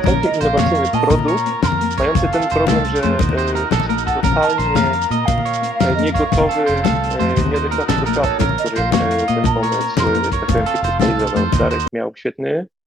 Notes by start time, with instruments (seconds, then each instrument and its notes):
Already playing: flute C#5
0.04 fingered electric bass A#1, transistor combo organ A#3, nylon-string guitar C#4, clean electric guitar A#4, kick, closed hi-hat, high conga
0.08 transistor combo organ F4 A#4, shekere
0.14 low conga
0.23 flute D#5, closed hi-hat
0.32 low conga, shekere
0.41 fingered electric bass A#1, clean electric guitar C5, flute F5, closed hi-hat, shekere
0.57 fingered electric bass F2, nylon-string guitar A#3, clean electric guitar C#5, snare, closed hi-hat, high conga, shekere
0.66 low conga, shekere
0.75 closed hi-hat
0.85 shekere
0.93 fingered electric bass A#2, nylon-string guitar A#3, clean electric guitar D#5, flute A5, closed hi-hat, shekere
1.09 fingered electric bass A#2, flute A#5, kick, closed hi-hat, high conga, shekere
1.19 low conga
1.28 clean electric guitar C#5, closed hi-hat
1.37 shekere
1.46 nylon-string guitar C4, closed hi-hat, shekere
1.63 fingered electric bass F2, clean electric guitar A#4, flute C6, snare, closed hi-hat, high conga, shekere
1.67 flute A#5
1.72 low conga
1.81 nylon-string guitar A#3, closed hi-hat
1.91 shekere
1.97 clean electric guitar C#5, kick, closed hi-hat, shekere
2.15 fingered electric bass F1, nylon-string guitar C4, transistor combo organ C4 A4, flute F5, kick, closed hi-hat, high conga, shekere
2.23 low conga
2.33 clean electric guitar A4, closed hi-hat
2.40 low conga, shekere
2.50 fingered electric bass F1, clean electric guitar C5, closed hi-hat, shekere
2.67 fingered electric bass C2, nylon-string guitar A3, clean electric guitar A4, snare, closed hi-hat, high conga, shekere
2.76 low conga, shekere
2.85 closed hi-hat
2.95 shekere
3.02 fingered electric bass F2, nylon-string guitar A3, clean electric guitar C5, closed hi-hat, shekere
3.19 fingered electric bass D#2, transistor combo organ D#4 F#4 A#4, kick, closed hi-hat, high conga, shekere
3.29 low conga
3.37 clean electric guitar C5, closed hi-hat
3.47 shekere
3.54 nylon-string guitar C4, clean electric guitar A#4, closed hi-hat, shekere
3.71 fingered electric bass A#1, clean electric guitar A4, snare, closed hi-hat, high conga, shekere
3.80 low conga
3.89 nylon-string guitar A#3, clean electric guitar A#4, closed hi-hat
3.98 shekere
4.06 clean electric guitar A4, flute F#5, kick, closed hi-hat, shekere
4.23 fingered electric bass A#1, transistor combo organ A#3 F4, nylon-string guitar C#4, clean electric guitar A#4, flute A#5, kick, closed hi-hat, high conga, shekere
4.32 low conga
4.42 flute A5, closed hi-hat
4.48 low conga, shekere
4.57 fingered electric bass A#1, clean electric guitar C5, flute A#5, snare, closed hi-hat, shekere
4.75 fingered electric bass F2, nylon-string guitar A#3, clean electric guitar F5, snare, closed hi-hat, high conga, shekere
4.84 low conga, shekere
4.93 closed hi-hat
5.02 shekere
5.10 fingered electric bass A#2, nylon-string guitar A#3, clean electric guitar D#5, closed hi-hat, shekere
5.25 fingered electric bass A#2, flute F5, kick, closed hi-hat, high conga, shekere
5.38 low conga
5.45 clean electric guitar C#5, closed hi-hat
5.54 shekere
5.62 nylon-string guitar C4, closed hi-hat, shekere
5.74 flute F5
5.80 fingered electric bass F2, clean electric guitar A#4, snare, closed hi-hat, high conga, shekere
5.90 low conga
5.94 nylon-string guitar A#3, flute D#5
5.99 closed hi-hat
6.07 shekere
6.12 clean electric guitar C#5, flute F5, kick, closed hi-hat
6.16 shekere
6.28 flute F5, high conga, low conga
6.32 fingered electric bass F1, nylon-string guitar C4, transistor combo organ C4 A4, kick, closed hi-hat, shekere
6.40 low conga
6.49 clean electric guitar A4, closed hi-hat
6.66 fingered electric bass F1, clean electric guitar C5, closed hi-hat, shekere
6.77 shekere
6.84 fingered electric bass C2, nylon-string guitar A3, clean electric guitar A4, snare, closed hi-hat, high conga, shekere
6.93 low conga, shekere
7.04 closed hi-hat
7.10 low conga, shekere
7.19 fingered electric bass F2, nylon-string guitar A3, clean electric guitar C5, closed hi-hat
7.29 low conga, shekere
7.36 fingered electric bass D#2, transistor combo organ D#4 F#4 A#4, kick, closed hi-hat, high conga, shekere
7.46 low conga
7.54 clean electric guitar C5, closed hi-hat, low conga
7.71 nylon-string guitar C4, clean electric guitar A#4, closed hi-hat
7.80 shekere
7.88 fingered electric bass A#1, clean electric guitar A4, snare, closed hi-hat, high conga, shekere
7.97 low conga, shekere
8.06 nylon-string guitar A#3, clean electric guitar A#4, closed hi-hat, shekere
8.13 shekere
8.23 clean electric guitar A4, flute C#5, kick, closed hi-hat
8.39 fingered electric bass A#1, transistor combo organ A#3 F4, nylon-string guitar C#4, clean electric guitar A#4, kick, closed hi-hat, high conga, shekere
8.49 low conga
8.58 flute D#5, closed hi-hat
8.66 low conga, shekere
8.75 fingered electric bass A#1, clean electric guitar C5, flute F5, snare, closed hi-hat, shekere
8.92 fingered electric bass F2, nylon-string guitar A#3, clean electric guitar C#5, snare, closed hi-hat, high conga, shekere
9.01 low conga, shekere
9.11 closed hi-hat
9.19 shekere
9.28 fingered electric bass A#2, nylon-string guitar A#3, clean electric guitar D#5, closed hi-hat, shekere
9.44 fingered electric bass A#2, flute A#5, kick, closed hi-hat, high conga, shekere
9.63 clean electric guitar C#5, closed hi-hat
9.72 shekere
9.79 nylon-string guitar C4, closed hi-hat, shekere
9.97 fingered electric bass F2, clean electric guitar A#4, flute C6, snare, closed hi-hat, high conga, shekere
10.03 flute A#5, low conga
10.15 nylon-string guitar A#3, closed hi-hat
10.24 shekere
10.32 clean electric guitar C#5, kick, closed hi-hat, shekere
10.48 fingered electric bass F1, nylon-string guitar C4, transistor combo organ C4 A4, flute F5, kick, closed hi-hat, high conga, shekere
10.58 low conga
10.66 clean electric guitar A4, closed hi-hat
10.75 low conga, shekere
10.82 fingered electric bass F1, clean electric guitar C5, closed hi-hat, shekere
10.99 fingered electric bass C2, nylon-string guitar A3, clean electric guitar A4, snare, closed hi-hat, high conga, shekere
11.08 low conga, shekere
11.19 closed hi-hat
11.27 shekere
11.34 fingered electric bass F2, nylon-string guitar A3, clean electric guitar C5, closed hi-hat, shekere
11.52 fingered electric bass D#2, transistor combo organ D#4 F#4 A#4, kick, closed hi-hat, high conga, shekere
11.61 low conga
11.71 clean electric guitar C5, closed hi-hat
11.79 shekere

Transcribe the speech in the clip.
Całkiem innowacyjny produkt, mający ten problem, że totalnie niegotowy, e, nieadekwatny do czasu, w którym e, ten pomysł, że tak powiem, się krystalizował. Darek miał świetny